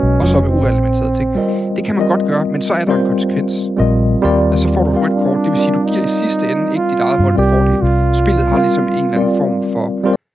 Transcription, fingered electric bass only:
0, 0, Header, 1, 2, 480
1, 0, Start_track
1, 0, Tempo, 895522
1, 343, Time_signature, 4, 2, 24, 8
1, 5445, End_track
2, 0, Start_track
2, 0, Title_t, "Fingered electric bass"
2, 0, Program_c, 0, 33
2, 16, Note_on_c, 0, 35, 80
2, 89, Note_off_c, 0, 35, 0
2, 115, Note_on_c, 0, 29, 68
2, 354, Note_off_c, 0, 29, 0
2, 354, Note_on_c, 0, 34, 81
2, 729, Note_off_c, 0, 34, 0
2, 2036, Note_on_c, 0, 34, 75
2, 2220, Note_off_c, 0, 34, 0
2, 2275, Note_on_c, 0, 39, 83
2, 2650, Note_off_c, 0, 39, 0
2, 3856, Note_on_c, 0, 43, 74
2, 3929, Note_off_c, 0, 43, 0
2, 3955, Note_on_c, 0, 36, 79
2, 4140, Note_off_c, 0, 36, 0
2, 4194, Note_on_c, 0, 36, 86
2, 4569, Note_off_c, 0, 36, 0
2, 5445, End_track
0, 0, End_of_file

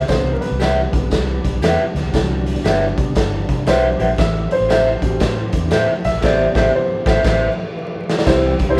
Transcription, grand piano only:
0, 0, Header, 1, 2, 480
1, 0, Start_track
1, 0, Key_signature, 0, "major"
1, 0, Tempo, 511073
1, 87, Time_signature, 4, 2, 24, 8
1, 8258, End_track
2, 0, Start_track
2, 0, Title_t, "Grand piano"
2, 0, Program_c, 0, 0
2, 78, Note_on_c, 0, 72, 90
2, 82, Note_on_c, 0, 50, 54
2, 88, Note_on_c, 0, 52, 49
2, 94, Note_on_c, 0, 59, 66
2, 308, Note_on_c, 0, 70, 64
2, 312, Note_off_c, 0, 72, 0
2, 385, Note_on_c, 0, 71, 83
2, 394, Note_off_c, 0, 70, 0
2, 443, Note_off_c, 0, 50, 0
2, 446, Note_off_c, 0, 52, 0
2, 449, Note_off_c, 0, 59, 0
2, 873, Note_on_c, 0, 52, 42
2, 874, Note_on_c, 0, 50, 43
2, 881, Note_on_c, 0, 59, 51
2, 1029, Note_off_c, 0, 52, 0
2, 1030, Note_off_c, 0, 50, 0
2, 1034, Note_off_c, 0, 59, 0
2, 1485, Note_off_c, 0, 71, 0
2, 2001, Note_on_c, 0, 50, 58
2, 2006, Note_on_c, 0, 52, 50
2, 2011, Note_on_c, 0, 47, 58
2, 2775, Note_off_c, 0, 50, 0
2, 2780, Note_off_c, 0, 52, 0
2, 2789, Note_on_c, 0, 50, 42
2, 2793, Note_on_c, 0, 59, 50
2, 2794, Note_on_c, 0, 52, 42
2, 2947, Note_off_c, 0, 50, 0
2, 2950, Note_off_c, 0, 52, 0
2, 2950, Note_off_c, 0, 59, 0
2, 3458, Note_on_c, 0, 72, 94
2, 3892, Note_off_c, 0, 47, 0
2, 3938, Note_on_c, 0, 76, 105
2, 3948, Note_off_c, 0, 72, 0
2, 4247, Note_on_c, 0, 72, 104
2, 4250, Note_off_c, 0, 76, 0
2, 4716, Note_on_c, 0, 48, 55
2, 4727, Note_on_c, 0, 55, 50
2, 4729, Note_on_c, 0, 47, 63
2, 4997, Note_off_c, 0, 48, 0
2, 5002, Note_off_c, 0, 55, 0
2, 5004, Note_off_c, 0, 47, 0
2, 5337, Note_off_c, 0, 72, 0
2, 5681, Note_on_c, 0, 76, 118
2, 5849, Note_on_c, 0, 48, 57
2, 5856, Note_off_c, 0, 76, 0
2, 5856, Note_on_c, 0, 55, 52
2, 5859, Note_on_c, 0, 59, 67
2, 5859, Note_on_c, 0, 74, 101
2, 6338, Note_on_c, 0, 72, 82
2, 6348, Note_off_c, 0, 74, 0
2, 6598, Note_off_c, 0, 48, 0
2, 6602, Note_off_c, 0, 55, 0
2, 6604, Note_off_c, 0, 59, 0
2, 6780, Note_off_c, 0, 72, 0
2, 7756, Note_on_c, 0, 55, 94
2, 7757, Note_on_c, 0, 60, 77
2, 7764, Note_on_c, 0, 64, 81
2, 7768, Note_on_c, 0, 72, 86
2, 7998, Note_off_c, 0, 55, 0
2, 7998, Note_off_c, 0, 60, 0
2, 8002, Note_off_c, 0, 64, 0
2, 8004, Note_off_c, 0, 72, 0
2, 8155, Note_on_c, 0, 60, 70
2, 8157, Note_on_c, 0, 55, 84
2, 8163, Note_on_c, 0, 64, 81
2, 8172, Note_on_c, 0, 72, 94
2, 8258, Note_off_c, 0, 55, 0
2, 8258, Note_off_c, 0, 60, 0
2, 8258, Note_off_c, 0, 64, 0
2, 8258, Note_off_c, 0, 72, 0
2, 8258, End_track
0, 0, End_of_file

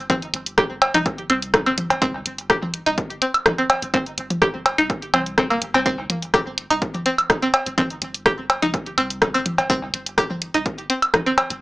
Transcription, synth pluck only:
0, 0, Header, 1, 2, 480
1, 0, Start_track
1, 0, Key_signature, -3, "minor"
1, 0, Tempo, 480000
1, 97, Time_signature, 4, 2, 24, 8
1, 11612, End_track
2, 0, Start_track
2, 0, Title_t, "Synth pluck"
2, 0, Program_c, 0, 84
2, 97, Note_on_c, 0, 60, 100
2, 133, Note_off_c, 0, 60, 0
2, 578, Note_on_c, 0, 67, 85
2, 638, Note_off_c, 0, 67, 0
2, 944, Note_on_c, 0, 63, 102
2, 976, Note_off_c, 0, 63, 0
2, 1298, Note_on_c, 0, 60, 80
2, 1334, Note_off_c, 0, 60, 0
2, 1664, Note_on_c, 0, 60, 78
2, 1718, Note_off_c, 0, 60, 0
2, 2017, Note_on_c, 0, 60, 102
2, 2053, Note_off_c, 0, 60, 0
2, 2498, Note_on_c, 0, 67, 86
2, 2558, Note_off_c, 0, 67, 0
2, 2863, Note_on_c, 0, 63, 102
2, 2896, Note_off_c, 0, 63, 0
2, 3217, Note_on_c, 0, 60, 75
2, 3253, Note_off_c, 0, 60, 0
2, 3583, Note_on_c, 0, 60, 78
2, 3638, Note_off_c, 0, 60, 0
2, 3937, Note_on_c, 0, 60, 104
2, 3973, Note_off_c, 0, 60, 0
2, 4416, Note_on_c, 0, 67, 87
2, 4477, Note_off_c, 0, 67, 0
2, 4783, Note_on_c, 0, 63, 102
2, 4816, Note_off_c, 0, 63, 0
2, 5137, Note_on_c, 0, 60, 76
2, 5197, Note_off_c, 0, 60, 0
2, 5378, Note_on_c, 0, 60, 83
2, 5438, Note_off_c, 0, 60, 0
2, 5504, Note_on_c, 0, 58, 79
2, 5585, Note_off_c, 0, 58, 0
2, 5744, Note_on_c, 0, 60, 81
2, 5798, Note_off_c, 0, 60, 0
2, 5858, Note_on_c, 0, 60, 101
2, 5894, Note_off_c, 0, 60, 0
2, 6338, Note_on_c, 0, 67, 85
2, 6398, Note_off_c, 0, 67, 0
2, 6704, Note_on_c, 0, 63, 102
2, 6736, Note_off_c, 0, 63, 0
2, 7058, Note_on_c, 0, 60, 80
2, 7094, Note_off_c, 0, 60, 0
2, 7424, Note_on_c, 0, 60, 80
2, 7478, Note_off_c, 0, 60, 0
2, 7777, Note_on_c, 0, 60, 103
2, 7813, Note_off_c, 0, 60, 0
2, 8257, Note_on_c, 0, 67, 86
2, 8317, Note_off_c, 0, 67, 0
2, 8624, Note_on_c, 0, 63, 102
2, 8656, Note_off_c, 0, 63, 0
2, 8977, Note_on_c, 0, 60, 78
2, 9013, Note_off_c, 0, 60, 0
2, 9345, Note_on_c, 0, 60, 77
2, 9398, Note_off_c, 0, 60, 0
2, 9697, Note_on_c, 0, 60, 102
2, 9733, Note_off_c, 0, 60, 0
2, 10178, Note_on_c, 0, 67, 85
2, 10238, Note_off_c, 0, 67, 0
2, 10545, Note_on_c, 0, 63, 98
2, 10577, Note_off_c, 0, 63, 0
2, 10897, Note_on_c, 0, 60, 77
2, 10933, Note_off_c, 0, 60, 0
2, 11264, Note_on_c, 0, 60, 80
2, 11318, Note_off_c, 0, 60, 0
2, 11612, End_track
0, 0, End_of_file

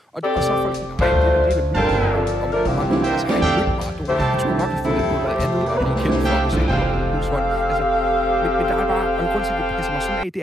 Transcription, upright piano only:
0, 0, Header, 1, 2, 480
1, 0, Start_track
1, 0, Key_signature, -1, "major"
1, 0, Tempo, 382653
1, 452, Time_signature, 4, 2, 24, 8
1, 4773, Tempo, 397351
1, 6693, Tempo, 431344
1, 8133, Tempo, 451128
1, 11904, End_track
2, 0, Start_track
2, 0, Title_t, "Upright piano"
2, 0, Program_c, 0, 0
2, 2199, Note_on_c, 0, 50, 48
2, 2201, Note_on_c, 0, 55, 46
2, 2203, Note_on_c, 0, 60, 48
2, 2208, Note_on_c, 0, 65, 56
2, 2816, Note_off_c, 0, 50, 0
2, 2817, Note_off_c, 0, 55, 0
2, 2818, Note_off_c, 0, 60, 0
2, 2821, Note_off_c, 0, 65, 0
2, 3636, Note_on_c, 0, 55, 56
2, 3637, Note_on_c, 0, 50, 61
2, 3641, Note_on_c, 0, 60, 56
2, 3642, Note_on_c, 0, 64, 69
2, 3792, Note_off_c, 0, 50, 0
2, 3792, Note_off_c, 0, 55, 0
2, 3795, Note_off_c, 0, 60, 0
2, 3795, Note_off_c, 0, 64, 0
2, 4116, Note_on_c, 0, 50, 55
2, 4120, Note_on_c, 0, 55, 50
2, 4121, Note_on_c, 0, 60, 52
2, 4126, Note_on_c, 0, 64, 57
2, 4272, Note_off_c, 0, 50, 0
2, 4274, Note_off_c, 0, 55, 0
2, 4275, Note_off_c, 0, 60, 0
2, 4277, Note_off_c, 0, 64, 0
2, 5548, Note_on_c, 0, 50, 67
2, 5548, Note_on_c, 0, 55, 58
2, 5551, Note_on_c, 0, 60, 57
2, 5554, Note_on_c, 0, 64, 67
2, 5700, Note_off_c, 0, 50, 0
2, 5701, Note_off_c, 0, 55, 0
2, 5702, Note_off_c, 0, 60, 0
2, 5704, Note_off_c, 0, 64, 0
2, 6033, Note_on_c, 0, 48, 57
2, 6036, Note_on_c, 0, 53, 48
2, 6037, Note_on_c, 0, 58, 48
2, 6039, Note_on_c, 0, 62, 56
2, 6186, Note_off_c, 0, 48, 0
2, 6188, Note_off_c, 0, 53, 0
2, 6188, Note_off_c, 0, 58, 0
2, 6189, Note_off_c, 0, 62, 0
2, 7463, Note_on_c, 0, 50, 68
2, 7463, Note_on_c, 0, 60, 59
2, 7464, Note_on_c, 0, 55, 58
2, 7467, Note_on_c, 0, 64, 73
2, 7620, Note_off_c, 0, 50, 0
2, 7620, Note_off_c, 0, 60, 0
2, 7621, Note_off_c, 0, 55, 0
2, 7622, Note_off_c, 0, 64, 0
2, 7957, Note_on_c, 0, 52, 51
2, 7957, Note_on_c, 0, 57, 50
2, 7958, Note_on_c, 0, 43, 58
2, 7959, Note_on_c, 0, 62, 56
2, 7962, Note_on_c, 0, 65, 61
2, 8116, Note_off_c, 0, 57, 0
2, 8117, Note_off_c, 0, 43, 0
2, 8117, Note_off_c, 0, 52, 0
2, 8118, Note_off_c, 0, 62, 0
2, 8119, Note_off_c, 0, 65, 0
2, 8122, Note_on_c, 0, 41, 48
2, 8135, Note_on_c, 0, 48, 49
2, 8139, Note_on_c, 0, 52, 45
2, 8147, Note_on_c, 0, 57, 42
2, 8154, Note_on_c, 0, 67, 49
2, 11904, Note_off_c, 0, 41, 0
2, 11904, Note_off_c, 0, 48, 0
2, 11904, Note_off_c, 0, 52, 0
2, 11904, Note_off_c, 0, 57, 0
2, 11904, Note_off_c, 0, 67, 0
2, 11904, End_track
0, 0, End_of_file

